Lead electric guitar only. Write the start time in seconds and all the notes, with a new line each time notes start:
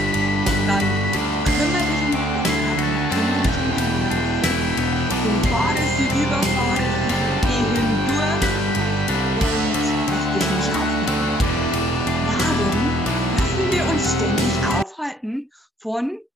0.07 B5
0.12 B5
0.22 B5
0.28 B5
0.36 B5
0.44 B5
0.51 B5
0.59 B5
0.66 B5
0.74 B5
0.82 B5
0.90 B5
0.97 B5
1.05 B5
1.48 C6
1.55 C6
1.62 C6
1.71 C6
1.79 C6
1.87 C6
1.93 C6
2.01 C6
2.15 D6
2.49 C6
2.83 A5
2.91 A5
2.98 A5
3.05 A5
3.12 A5
3.20 A5
3.27 A5
3.35 A5
3.42 A5
3.49 G5
3.56 G5
3.65 G5
3.72 G5
3.79 G5
3.87 G5
3.95 G5
4.02 G5
4.09 G5
4.17 G5
4.25 G5
4.32 G5
4.41 G5
4.48 G5
4.55 G5
4.62 G5
4.70 G5
4.79 G5
4.87 G5
4.93 G5
5.01 G5
5.46 C6
5.54 C6
5.60 C6
5.68 C6
5.75 C6
5.83 C6
5.90 C6
5.98 C6
6.05 C6
6.12 D6
6.46 C6
6.79 A5
6.87 A5
6.95 A5
7.02 A5
7.10 A5
7.18 A5
7.25 A5
7.32 A5
7.45 G5
7.52 G5
7.61 G5
7.67 G5
7.75 G5
7.83 G5
7.91 G5
7.98 G5
8.06 G5
8.14 G5
8.21 G5
8.28 G5
8.37 G5
8.44 G5
8.51 G5
8.59 G5
8.68 G5
8.76 G5
8.82 G5
8.90 G5
8.97 G5
9.44 E5
9.52 E5
9.59 E5
9.67 E5
9.74 E5
9.81 E5
9.88 E5
9.96 E5
10.03 E5
10.10 F#5
10.43 F#5
10.50 F#5
10.59 F#5
10.66 F#5
10.75 F#5
10.82 F#5
10.90 F#5
10.97 F#5
11.06 F#5
11.14 F#5
11.22 F#5
11.30 F#5
11.42 D5
11.51 D5
11.57 D5
11.64 D5
11.72 D5
11.79 D5
11.88 D5
11.95 D5
12.01 D5
12.09 D5
12.17 D5
12.24 D5
12.32 D5
12.40 D5
12.45 D5
12.55 D5
12.61 D5
13.40 E5
13.47 E5
13.55 E5
13.64 E5
13.71 E5
13.79 E5
13.87 E5
13.94 E5
14.06 F#5
14.39 E5
14.46 E5
14.54 E5
14.61 E5
14.70 E5
14.76 E5